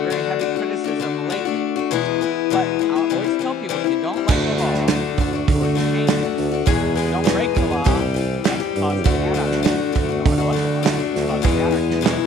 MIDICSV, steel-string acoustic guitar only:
0, 0, Header, 1, 2, 480
1, 0, Start_track
1, 0, Tempo, 597015
1, 1531, Time_signature, 4, 2, 24, 8
1, 9854, End_track
2, 0, Start_track
2, 0, Title_t, "Steel-string acoustic guitar"
2, 0, Program_c, 0, 25
2, 0, Note_on_c, 0, 57, 79
2, 0, Note_on_c, 0, 62, 82
2, 0, Note_on_c, 0, 66, 81
2, 82, Note_off_c, 0, 57, 0
2, 82, Note_on_c, 0, 50, 82
2, 87, Note_off_c, 0, 62, 0
2, 89, Note_off_c, 0, 66, 0
2, 92, Note_on_c, 0, 57, 94
2, 97, Note_on_c, 0, 62, 86
2, 99, Note_on_c, 0, 66, 103
2, 307, Note_off_c, 0, 50, 0
2, 316, Note_on_c, 0, 50, 69
2, 319, Note_off_c, 0, 57, 0
2, 322, Note_off_c, 0, 62, 0
2, 329, Note_on_c, 0, 57, 75
2, 332, Note_on_c, 0, 62, 85
2, 334, Note_off_c, 0, 66, 0
2, 344, Note_on_c, 0, 66, 81
2, 440, Note_off_c, 0, 66, 0
2, 443, Note_off_c, 0, 50, 0
2, 448, Note_off_c, 0, 62, 0
2, 449, Note_off_c, 0, 57, 0
2, 450, Note_on_c, 0, 66, 63
2, 458, Note_on_c, 0, 62, 59
2, 474, Note_on_c, 0, 57, 55
2, 667, Note_off_c, 0, 66, 0
2, 677, Note_on_c, 0, 66, 73
2, 678, Note_off_c, 0, 62, 0
2, 688, Note_on_c, 0, 62, 58
2, 694, Note_off_c, 0, 57, 0
2, 704, Note_on_c, 0, 57, 58
2, 799, Note_off_c, 0, 57, 0
2, 801, Note_on_c, 0, 50, 74
2, 804, Note_off_c, 0, 66, 0
2, 807, Note_off_c, 0, 62, 0
2, 809, Note_on_c, 0, 57, 73
2, 817, Note_on_c, 0, 62, 74
2, 823, Note_on_c, 0, 66, 84
2, 1034, Note_off_c, 0, 50, 0
2, 1041, Note_off_c, 0, 57, 0
2, 1044, Note_on_c, 0, 50, 90
2, 1051, Note_off_c, 0, 62, 0
2, 1051, Note_on_c, 0, 57, 88
2, 1053, Note_off_c, 0, 66, 0
2, 1061, Note_on_c, 0, 62, 90
2, 1062, Note_on_c, 0, 66, 103
2, 1157, Note_off_c, 0, 66, 0
2, 1167, Note_off_c, 0, 50, 0
2, 1167, Note_on_c, 0, 66, 65
2, 1171, Note_off_c, 0, 57, 0
2, 1171, Note_off_c, 0, 62, 0
2, 1181, Note_on_c, 0, 62, 62
2, 1191, Note_on_c, 0, 57, 58
2, 1403, Note_off_c, 0, 66, 0
2, 1413, Note_on_c, 0, 66, 67
2, 1416, Note_off_c, 0, 62, 0
2, 1421, Note_off_c, 0, 57, 0
2, 1425, Note_on_c, 0, 62, 59
2, 1439, Note_on_c, 0, 57, 52
2, 1532, Note_off_c, 0, 66, 0
2, 1534, Note_on_c, 0, 40, 91
2, 1535, Note_on_c, 0, 47, 98
2, 1538, Note_off_c, 0, 62, 0
2, 1540, Note_on_c, 0, 52, 94
2, 1545, Note_off_c, 0, 57, 0
2, 1548, Note_on_c, 0, 56, 102
2, 1551, Note_on_c, 0, 59, 93
2, 1555, Note_on_c, 0, 64, 113
2, 1767, Note_off_c, 0, 52, 0
2, 1773, Note_off_c, 0, 40, 0
2, 1773, Note_off_c, 0, 47, 0
2, 1777, Note_off_c, 0, 56, 0
2, 1777, Note_on_c, 0, 52, 76
2, 1781, Note_off_c, 0, 59, 0
2, 1783, Note_off_c, 0, 64, 0
2, 1786, Note_on_c, 0, 56, 80
2, 1792, Note_on_c, 0, 59, 80
2, 1800, Note_on_c, 0, 64, 81
2, 2013, Note_on_c, 0, 40, 94
2, 2014, Note_off_c, 0, 52, 0
2, 2019, Note_off_c, 0, 56, 0
2, 2019, Note_on_c, 0, 47, 87
2, 2022, Note_off_c, 0, 59, 0
2, 2023, Note_off_c, 0, 64, 0
2, 2027, Note_on_c, 0, 52, 96
2, 2031, Note_on_c, 0, 56, 84
2, 2033, Note_on_c, 0, 59, 94
2, 2033, Note_on_c, 0, 64, 92
2, 2235, Note_off_c, 0, 52, 0
2, 2245, Note_on_c, 0, 52, 67
2, 2250, Note_off_c, 0, 56, 0
2, 2252, Note_off_c, 0, 40, 0
2, 2253, Note_off_c, 0, 59, 0
2, 2255, Note_off_c, 0, 47, 0
2, 2259, Note_on_c, 0, 56, 65
2, 2262, Note_off_c, 0, 64, 0
2, 2263, Note_on_c, 0, 59, 77
2, 2272, Note_on_c, 0, 64, 80
2, 2366, Note_off_c, 0, 64, 0
2, 2368, Note_off_c, 0, 52, 0
2, 2372, Note_off_c, 0, 59, 0
2, 2376, Note_off_c, 0, 56, 0
2, 2376, Note_on_c, 0, 64, 57
2, 2381, Note_on_c, 0, 59, 59
2, 2390, Note_on_c, 0, 56, 50
2, 2397, Note_on_c, 0, 52, 51
2, 2485, Note_off_c, 0, 52, 0
2, 2491, Note_on_c, 0, 48, 84
2, 2494, Note_off_c, 0, 64, 0
2, 2494, Note_on_c, 0, 52, 90
2, 2497, Note_off_c, 0, 56, 0
2, 2497, Note_off_c, 0, 59, 0
2, 2500, Note_on_c, 0, 55, 86
2, 2508, Note_on_c, 0, 60, 80
2, 2508, Note_on_c, 0, 64, 91
2, 2597, Note_off_c, 0, 64, 0
2, 2607, Note_on_c, 0, 64, 65
2, 2611, Note_off_c, 0, 48, 0
2, 2613, Note_off_c, 0, 52, 0
2, 2615, Note_off_c, 0, 60, 0
2, 2616, Note_off_c, 0, 55, 0
2, 2625, Note_on_c, 0, 60, 65
2, 2634, Note_on_c, 0, 55, 54
2, 2727, Note_on_c, 0, 52, 70
2, 2729, Note_off_c, 0, 64, 0
2, 2730, Note_off_c, 0, 55, 0
2, 2735, Note_off_c, 0, 60, 0
2, 2739, Note_on_c, 0, 55, 77
2, 2745, Note_on_c, 0, 60, 75
2, 2748, Note_on_c, 0, 64, 83
2, 2957, Note_off_c, 0, 52, 0
2, 2965, Note_off_c, 0, 55, 0
2, 2965, Note_on_c, 0, 48, 79
2, 2966, Note_on_c, 0, 52, 89
2, 2971, Note_off_c, 0, 60, 0
2, 2974, Note_off_c, 0, 64, 0
2, 2975, Note_on_c, 0, 55, 94
2, 2981, Note_on_c, 0, 60, 91
2, 2983, Note_on_c, 0, 64, 103
2, 3079, Note_off_c, 0, 64, 0
2, 3088, Note_on_c, 0, 64, 62
2, 3089, Note_off_c, 0, 48, 0
2, 3089, Note_off_c, 0, 52, 0
2, 3093, Note_off_c, 0, 55, 0
2, 3093, Note_off_c, 0, 60, 0
2, 3103, Note_on_c, 0, 60, 61
2, 3113, Note_on_c, 0, 55, 55
2, 3314, Note_off_c, 0, 64, 0
2, 3324, Note_on_c, 0, 64, 56
2, 3334, Note_off_c, 0, 60, 0
2, 3343, Note_off_c, 0, 55, 0
2, 3344, Note_on_c, 0, 60, 58
2, 3352, Note_on_c, 0, 55, 52
2, 3440, Note_on_c, 0, 50, 91
2, 3444, Note_off_c, 0, 55, 0
2, 3448, Note_off_c, 0, 64, 0
2, 3448, Note_on_c, 0, 57, 95
2, 3455, Note_off_c, 0, 60, 0
2, 3458, Note_on_c, 0, 62, 94
2, 3465, Note_on_c, 0, 66, 99
2, 3675, Note_off_c, 0, 50, 0
2, 3685, Note_off_c, 0, 57, 0
2, 3685, Note_on_c, 0, 50, 73
2, 3692, Note_off_c, 0, 62, 0
2, 3695, Note_on_c, 0, 57, 76
2, 3698, Note_off_c, 0, 66, 0
2, 3701, Note_on_c, 0, 62, 78
2, 3712, Note_on_c, 0, 66, 73
2, 3912, Note_off_c, 0, 50, 0
2, 3914, Note_off_c, 0, 57, 0
2, 3921, Note_on_c, 0, 50, 91
2, 3924, Note_off_c, 0, 62, 0
2, 3924, Note_on_c, 0, 57, 91
2, 3930, Note_off_c, 0, 66, 0
2, 3933, Note_on_c, 0, 62, 95
2, 3940, Note_on_c, 0, 66, 87
2, 4152, Note_off_c, 0, 50, 0
2, 4162, Note_on_c, 0, 50, 71
2, 4163, Note_off_c, 0, 57, 0
2, 4173, Note_off_c, 0, 62, 0
2, 4173, Note_on_c, 0, 57, 69
2, 4176, Note_off_c, 0, 66, 0
2, 4183, Note_on_c, 0, 62, 72
2, 4188, Note_on_c, 0, 66, 81
2, 4275, Note_off_c, 0, 66, 0
2, 4284, Note_off_c, 0, 62, 0
2, 4284, Note_on_c, 0, 66, 61
2, 4287, Note_off_c, 0, 50, 0
2, 4292, Note_off_c, 0, 57, 0
2, 4294, Note_on_c, 0, 62, 52
2, 4304, Note_on_c, 0, 57, 50
2, 4501, Note_off_c, 0, 66, 0
2, 4510, Note_on_c, 0, 66, 68
2, 4519, Note_off_c, 0, 62, 0
2, 4528, Note_on_c, 0, 62, 63
2, 4529, Note_off_c, 0, 57, 0
2, 4539, Note_on_c, 0, 57, 53
2, 4625, Note_on_c, 0, 50, 72
2, 4626, Note_off_c, 0, 57, 0
2, 4632, Note_off_c, 0, 62, 0
2, 4635, Note_on_c, 0, 57, 71
2, 4641, Note_off_c, 0, 66, 0
2, 4642, Note_on_c, 0, 62, 69
2, 4650, Note_on_c, 0, 66, 72
2, 4872, Note_off_c, 0, 50, 0
2, 4879, Note_off_c, 0, 57, 0
2, 4881, Note_on_c, 0, 50, 89
2, 4883, Note_off_c, 0, 62, 0
2, 4889, Note_on_c, 0, 57, 91
2, 4891, Note_off_c, 0, 66, 0
2, 4893, Note_on_c, 0, 62, 104
2, 4901, Note_on_c, 0, 66, 94
2, 4997, Note_off_c, 0, 66, 0
2, 5006, Note_off_c, 0, 50, 0
2, 5007, Note_on_c, 0, 66, 67
2, 5010, Note_off_c, 0, 57, 0
2, 5012, Note_off_c, 0, 62, 0
2, 5022, Note_on_c, 0, 62, 62
2, 5028, Note_on_c, 0, 57, 55
2, 5229, Note_off_c, 0, 66, 0
2, 5239, Note_on_c, 0, 66, 68
2, 5245, Note_off_c, 0, 62, 0
2, 5254, Note_off_c, 0, 57, 0
2, 5254, Note_on_c, 0, 62, 55
2, 5264, Note_on_c, 0, 57, 52
2, 5353, Note_on_c, 0, 40, 87
2, 5359, Note_on_c, 0, 47, 101
2, 5364, Note_off_c, 0, 57, 0
2, 5364, Note_off_c, 0, 62, 0
2, 5365, Note_off_c, 0, 66, 0
2, 5365, Note_on_c, 0, 52, 98
2, 5367, Note_on_c, 0, 56, 94
2, 5367, Note_on_c, 0, 59, 104
2, 5372, Note_on_c, 0, 68, 103
2, 5582, Note_off_c, 0, 52, 0
2, 5592, Note_on_c, 0, 52, 77
2, 5595, Note_off_c, 0, 56, 0
2, 5599, Note_off_c, 0, 59, 0
2, 5602, Note_off_c, 0, 40, 0
2, 5605, Note_off_c, 0, 47, 0
2, 5605, Note_on_c, 0, 56, 77
2, 5609, Note_off_c, 0, 68, 0
2, 5609, Note_on_c, 0, 59, 73
2, 5619, Note_on_c, 0, 68, 84
2, 5819, Note_on_c, 0, 40, 93
2, 5821, Note_off_c, 0, 52, 0
2, 5824, Note_off_c, 0, 56, 0
2, 5824, Note_on_c, 0, 47, 86
2, 5825, Note_off_c, 0, 59, 0
2, 5830, Note_on_c, 0, 52, 99
2, 5831, Note_off_c, 0, 68, 0
2, 5834, Note_on_c, 0, 56, 88
2, 5835, Note_on_c, 0, 59, 90
2, 5841, Note_on_c, 0, 68, 95
2, 6058, Note_off_c, 0, 52, 0
2, 6068, Note_off_c, 0, 56, 0
2, 6068, Note_on_c, 0, 52, 75
2, 6075, Note_off_c, 0, 40, 0
2, 6077, Note_off_c, 0, 47, 0
2, 6077, Note_off_c, 0, 59, 0
2, 6077, Note_on_c, 0, 56, 74
2, 6085, Note_off_c, 0, 68, 0
2, 6087, Note_on_c, 0, 59, 78
2, 6094, Note_on_c, 0, 68, 78
2, 6186, Note_off_c, 0, 68, 0
2, 6196, Note_off_c, 0, 59, 0
2, 6196, Note_on_c, 0, 68, 65
2, 6199, Note_off_c, 0, 52, 0
2, 6204, Note_off_c, 0, 56, 0
2, 6206, Note_on_c, 0, 59, 63
2, 6217, Note_on_c, 0, 52, 45
2, 6218, Note_on_c, 0, 56, 53
2, 6302, Note_off_c, 0, 52, 0
2, 6305, Note_on_c, 0, 48, 80
2, 6312, Note_on_c, 0, 52, 90
2, 6315, Note_off_c, 0, 56, 0
2, 6317, Note_off_c, 0, 59, 0
2, 6318, Note_on_c, 0, 55, 80
2, 6320, Note_on_c, 0, 60, 91
2, 6321, Note_off_c, 0, 68, 0
2, 6324, Note_on_c, 0, 67, 92
2, 6412, Note_off_c, 0, 67, 0
2, 6421, Note_on_c, 0, 67, 72
2, 6425, Note_off_c, 0, 60, 0
2, 6435, Note_on_c, 0, 60, 63
2, 6437, Note_off_c, 0, 55, 0
2, 6438, Note_off_c, 0, 48, 0
2, 6441, Note_off_c, 0, 52, 0
2, 6447, Note_on_c, 0, 55, 52
2, 6545, Note_on_c, 0, 52, 70
2, 6552, Note_off_c, 0, 55, 0
2, 6554, Note_off_c, 0, 60, 0
2, 6556, Note_off_c, 0, 67, 0
2, 6561, Note_on_c, 0, 55, 68
2, 6563, Note_on_c, 0, 60, 72
2, 6576, Note_on_c, 0, 67, 75
2, 6779, Note_off_c, 0, 52, 0
2, 6785, Note_off_c, 0, 55, 0
2, 6787, Note_off_c, 0, 60, 0
2, 6787, Note_on_c, 0, 48, 86
2, 6789, Note_on_c, 0, 52, 91
2, 6795, Note_off_c, 0, 67, 0
2, 6795, Note_on_c, 0, 55, 92
2, 6796, Note_on_c, 0, 60, 95
2, 6804, Note_on_c, 0, 67, 99
2, 6903, Note_off_c, 0, 67, 0
2, 6913, Note_off_c, 0, 60, 0
2, 6913, Note_on_c, 0, 67, 76
2, 6918, Note_off_c, 0, 48, 0
2, 6919, Note_off_c, 0, 52, 0
2, 6922, Note_off_c, 0, 55, 0
2, 6923, Note_on_c, 0, 60, 62
2, 6939, Note_on_c, 0, 55, 56
2, 7145, Note_off_c, 0, 67, 0
2, 7154, Note_on_c, 0, 67, 66
2, 7163, Note_off_c, 0, 60, 0
2, 7172, Note_on_c, 0, 60, 64
2, 7174, Note_off_c, 0, 55, 0
2, 7188, Note_on_c, 0, 55, 47
2, 7269, Note_on_c, 0, 50, 93
2, 7275, Note_off_c, 0, 55, 0
2, 7277, Note_off_c, 0, 60, 0
2, 7278, Note_on_c, 0, 57, 94
2, 7280, Note_on_c, 0, 62, 89
2, 7282, Note_off_c, 0, 67, 0
2, 7287, Note_on_c, 0, 66, 104
2, 7500, Note_off_c, 0, 50, 0
2, 7507, Note_off_c, 0, 57, 0
2, 7510, Note_on_c, 0, 50, 81
2, 7514, Note_off_c, 0, 62, 0
2, 7516, Note_on_c, 0, 57, 78
2, 7524, Note_off_c, 0, 66, 0
2, 7524, Note_on_c, 0, 62, 92
2, 7533, Note_on_c, 0, 66, 77
2, 7731, Note_off_c, 0, 50, 0
2, 7740, Note_on_c, 0, 50, 100
2, 7741, Note_off_c, 0, 57, 0
2, 7744, Note_off_c, 0, 62, 0
2, 7747, Note_off_c, 0, 66, 0
2, 7751, Note_on_c, 0, 57, 88
2, 7753, Note_on_c, 0, 62, 84
2, 7757, Note_on_c, 0, 66, 100
2, 7970, Note_off_c, 0, 50, 0
2, 7975, Note_off_c, 0, 57, 0
2, 7980, Note_on_c, 0, 50, 74
2, 7985, Note_on_c, 0, 57, 73
2, 7991, Note_off_c, 0, 62, 0
2, 7998, Note_off_c, 0, 66, 0
2, 8000, Note_on_c, 0, 62, 84
2, 8008, Note_on_c, 0, 66, 80
2, 8101, Note_off_c, 0, 66, 0
2, 8111, Note_on_c, 0, 66, 59
2, 8113, Note_off_c, 0, 62, 0
2, 8114, Note_off_c, 0, 50, 0
2, 8117, Note_off_c, 0, 57, 0
2, 8122, Note_on_c, 0, 62, 53
2, 8135, Note_on_c, 0, 57, 51
2, 8335, Note_off_c, 0, 66, 0
2, 8344, Note_on_c, 0, 66, 70
2, 8351, Note_off_c, 0, 62, 0
2, 8361, Note_on_c, 0, 62, 65
2, 8362, Note_off_c, 0, 57, 0
2, 8371, Note_on_c, 0, 57, 56
2, 8463, Note_off_c, 0, 57, 0
2, 8464, Note_on_c, 0, 50, 76
2, 8469, Note_off_c, 0, 62, 0
2, 8473, Note_on_c, 0, 57, 71
2, 8476, Note_off_c, 0, 66, 0
2, 8479, Note_on_c, 0, 62, 73
2, 8491, Note_on_c, 0, 66, 81
2, 8695, Note_off_c, 0, 50, 0
2, 8698, Note_off_c, 0, 57, 0
2, 8705, Note_off_c, 0, 62, 0
2, 8705, Note_on_c, 0, 50, 86
2, 8707, Note_on_c, 0, 57, 93
2, 8712, Note_off_c, 0, 66, 0
2, 8715, Note_on_c, 0, 62, 106
2, 8722, Note_on_c, 0, 66, 100
2, 8810, Note_off_c, 0, 66, 0
2, 8819, Note_on_c, 0, 66, 73
2, 8823, Note_off_c, 0, 62, 0
2, 8833, Note_on_c, 0, 62, 65
2, 8836, Note_off_c, 0, 50, 0
2, 8836, Note_off_c, 0, 57, 0
2, 8845, Note_on_c, 0, 57, 60
2, 9056, Note_off_c, 0, 66, 0
2, 9065, Note_on_c, 0, 66, 67
2, 9067, Note_off_c, 0, 62, 0
2, 9077, Note_on_c, 0, 62, 61
2, 9079, Note_off_c, 0, 57, 0
2, 9088, Note_on_c, 0, 57, 49
2, 9180, Note_on_c, 0, 40, 95
2, 9188, Note_on_c, 0, 47, 100
2, 9189, Note_on_c, 0, 52, 90
2, 9192, Note_off_c, 0, 57, 0
2, 9194, Note_off_c, 0, 62, 0
2, 9195, Note_on_c, 0, 56, 102
2, 9196, Note_off_c, 0, 66, 0
2, 9197, Note_on_c, 0, 59, 100
2, 9203, Note_on_c, 0, 64, 99
2, 9403, Note_off_c, 0, 52, 0
2, 9413, Note_on_c, 0, 52, 74
2, 9415, Note_off_c, 0, 56, 0
2, 9425, Note_on_c, 0, 56, 76
2, 9427, Note_off_c, 0, 59, 0
2, 9433, Note_off_c, 0, 64, 0
2, 9434, Note_off_c, 0, 40, 0
2, 9437, Note_on_c, 0, 59, 84
2, 9438, Note_off_c, 0, 47, 0
2, 9443, Note_on_c, 0, 64, 76
2, 9655, Note_on_c, 0, 40, 89
2, 9657, Note_off_c, 0, 52, 0
2, 9661, Note_off_c, 0, 56, 0
2, 9665, Note_off_c, 0, 59, 0
2, 9665, Note_on_c, 0, 47, 94
2, 9666, Note_on_c, 0, 52, 93
2, 9670, Note_on_c, 0, 56, 86
2, 9673, Note_off_c, 0, 64, 0
2, 9675, Note_on_c, 0, 59, 96
2, 9682, Note_on_c, 0, 64, 99
2, 9854, Note_off_c, 0, 40, 0
2, 9854, Note_off_c, 0, 47, 0
2, 9854, Note_off_c, 0, 52, 0
2, 9854, Note_off_c, 0, 56, 0
2, 9854, Note_off_c, 0, 59, 0
2, 9854, Note_off_c, 0, 64, 0
2, 9854, End_track
0, 0, End_of_file